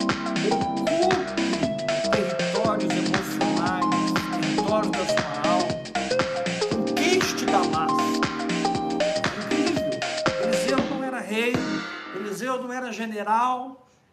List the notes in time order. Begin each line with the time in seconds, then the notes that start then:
Already playing: G3 A#3 C4 E4
0.00 closed hi-hat, shaker
0.10 kick, clap, closed hi-hat, shaker
0.26 E5, closed hi-hat, shaker
0.36 E3, open hi-hat
0.51 G1 A#4 G5, shaker
0.61 G3 A#3 C4 E4 G5, kick, closed hi-hat, shaker
0.77 closed hi-hat, shaker
0.86 E5, open hi-hat
1.02 C2, closed hi-hat, shaker
1.12 E5, kick, clap, closed hi-hat, shaker
1.28 closed hi-hat, shaker
1.37 G3 A#3 C4 E4, open hi-hat
1.53 C2 E4, open hi-hat, shaker
1.63 G1 E5, kick, closed hi-hat, shaker
1.79 closed hi-hat, shaker
1.88 E5, open hi-hat
2.04 C2, closed hi-hat, shaker
2.13 G1 C5, kick, clap, open hi-hat, shaker
2.29 E5, closed hi-hat, shaker
2.39 F3 C5, open hi-hat
2.55 A#4, shaker
2.64 F1 F3 G#3 C4 D#4 F4, kick, closed hi-hat, shaker
2.80 closed hi-hat, shaker
2.90 F5, open hi-hat
3.05 F1, shaker
3.15 F5, kick, clap, closed hi-hat, shaker
3.31 closed hi-hat, shaker
3.41 F3 G#3 C4 D#4 G#5, open hi-hat
3.56 F1 F4, shaker
3.66 kick, closed hi-hat, shaker
3.82 C6, closed hi-hat, shaker
3.92 F1 F5 C6, open hi-hat
4.07 closed hi-hat, shaker
4.17 kick, clap, closed hi-hat, shaker
4.33 F5, closed hi-hat, shaker
4.42 F3, open hi-hat
4.58 C2 G#4 G#5, shaker
4.68 F3 G#3 C4 D#4 F4 G#5, kick, closed hi-hat, shaker
4.83 closed hi-hat, shaker
4.93 F5, open hi-hat
5.09 F1 D#5, shaker
5.18 F5, kick, clap, closed hi-hat, shaker
5.34 closed hi-hat, shaker
5.44 F3 G#3 C4 D#4 D#5, open hi-hat
5.60 F1 F4 D#5, shaker
5.70 kick, closed hi-hat, shaker
5.85 closed hi-hat, shaker
5.95 C2 F5, open hi-hat
6.11 F1 C5, closed hi-hat, shaker
6.20 D#1, kick, clap, open hi-hat, shaker
6.36 F5, closed hi-hat, shaker
6.46 D#1 F3, open hi-hat
6.61 G#4, shaker
6.71 D#1 A#3 C#4 D#4 F4 G4, kick, closed hi-hat, shaker
6.87 closed hi-hat, shaker
6.97 F5, open hi-hat
7.12 D#1, shaker
7.22 F5, kick, clap, closed hi-hat, shaker
7.38 closed hi-hat, shaker
7.48 A#3 C#4 D#4 G4 G5, open hi-hat
7.63 D#1 F4, shaker
7.73 kick, closed hi-hat, shaker
7.89 C6, closed hi-hat, shaker
7.98 D#1 F5 C6, open hi-hat
8.14 closed hi-hat, shaker
8.24 kick, clap, closed hi-hat, shaker
8.39 F5, closed hi-hat, shaker
8.49 F3, open hi-hat
8.64 A#1 G4 G5, shaker
8.75 A#3 C#4 D#4 F4 G4 G5, kick, closed hi-hat, shaker
8.90 closed hi-hat, shaker
9.00 D#5 F5, open hi-hat
9.16 D#1, closed hi-hat, shaker
9.25 F5, kick, clap, closed hi-hat, shaker
9.41 closed hi-hat, shaker
9.51 A#3 C#4 D#4 G4, open hi-hat
9.66 D#1 F4, open hi-hat, shaker
9.76 D#5, kick, closed hi-hat, shaker
9.92 closed hi-hat, shaker
10.02 F5, open hi-hat
10.17 closed hi-hat, shaker
10.27 C5, kick, clap, open hi-hat, shaker
10.43 A#1 F5, closed hi-hat, shaker
10.53 F3 C5, open hi-hat
10.68 G4, shaker
10.78 F1 F3 G#3 C4 D#4 F4, kick, snare
11.54 F1 F3 G#3 C4 D#4 F4, kick, crash